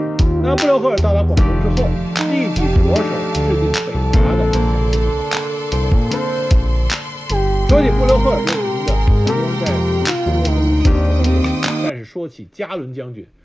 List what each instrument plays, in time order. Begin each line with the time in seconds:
Already playing: grand piano D#3 A#3 C4 G4, nylon-string guitar D#3 A#3 C4 G4, soft synth lead D#4
0.19 analog synth bass D#2, soft synth lead F4, kick, closed hi-hat
0.40 soft synth lead G4
0.59 clap, closed hi-hat
0.98 analog synth bass E2, closed hi-hat
1.37 analog synth bass F1, grand piano D#3 A3 G4 D5, nylon-string guitar F3 D5, string section G4 D5 F5 A5, kick, closed hi-hat
1.77 nylon-string guitar D#4 A4 D5, closed hi-hat
2.17 nylon-string guitar D#4, soft synth lead D#4, clap, closed hi-hat
2.56 analog synth bass F1, soft synth lead G4, nylon-string guitar D5, closed hi-hat
2.76 analog synth bass F2, kick
2.95 grand piano A3 D4 D#4 G4, soft synth lead A4, closed hi-hat
3.35 analog synth bass D2, closed hi-hat
3.74 clap, closed hi-hat
3.94 analog synth bass C2
4.13 analog synth bass A#1, grand piano C3 A#3 C4 A4, nylon-string guitar A#3, string section A4 C6, kick, closed hi-hat
4.20 grand piano D3
4.53 analog synth bass A#1, nylon-string guitar A#3 C5, closed hi-hat
4.93 nylon-string guitar D4 A4 C5, closed hi-hat
5.32 nylon-string guitar D4, clap, closed hi-hat
5.72 analog synth bass C2, nylon-string guitar C5, closed hi-hat
5.92 analog synth bass A#2, kick
6.11 grand piano D3 A#3 C4 A4, soft synth lead C5, closed hi-hat
6.51 analog synth bass A#1, kick, closed hi-hat
6.90 clap, closed hi-hat
7.29 analog synth bass G1, soft synth lead G4, closed hi-hat
7.69 analog synth bass G#1, grand piano B2 G#3 A#3 G5, nylon-string guitar G#3 A#4, soft synth lead G#4, string section A#4 G5, kick, closed hi-hat
7.75 grand piano C3
8.09 nylon-string guitar C4 A#4, soft synth lead A#4, closed hi-hat
8.48 nylon-string guitar C4, soft synth lead G4, clap, closed hi-hat
8.88 analog synth bass G#1, soft synth lead G#4, nylon-string guitar A#4, closed hi-hat
9.08 analog synth bass G#2, kick
9.26 grand piano C3 G#3 A#3 G4, soft synth lead A#4, closed hi-hat
9.66 analog synth bass F2, soft synth lead G4, closed hi-hat
10.06 soft synth lead F4, clap, closed hi-hat
10.26 analog synth bass D#2
10.45 analog synth bass D2, soft synth lead D#4, closed hi-hat
10.84 analog synth bass D#2, grand piano D#3 A#3 C4 G4, nylon-string guitar D#3 G4, soft synth lead D4, string section C5 D#6, kick, closed hi-hat
11.18 soft synth lead B3
11.24 nylon-string guitar A#3 C4 G4, soft synth lead C4, closed hi-hat
11.44 cross-stick
11.64 nylon-string guitar A#3, soft synth lead D#4, clap, closed hi-hat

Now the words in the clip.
那布留赫尔到达广东之后，立即着手制定北伐的详细计划。说起布留赫尔这个名字，很多人在读中国革命史的时候并不熟悉，但是说起加伦将军，